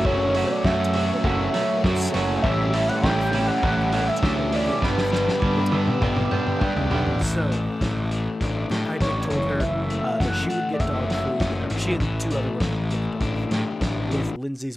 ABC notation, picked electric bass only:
X:1
M:4/4
L:1/16
Q:1/4=100
K:Amix
V:1 name="Picked electric bass" clef=bass
F,,,4 F,,4 F,,,2 z2 F,,2 F,,,2 | A,,,4 A,,,4 A,,,4 D,,4 | G,,,4 G,,4 G,,,2 z2 G,, C,, B,,, A,,, | A,,,4 A,,,4 A,,,2 A,, z A,,,2 F,,,2- |
F,,,4 F,,,2 z2 F,,,4 F,,,2 ^G,,,2 | A,,,4 A,,,4 A,,,2 A,, z A,,,4 |]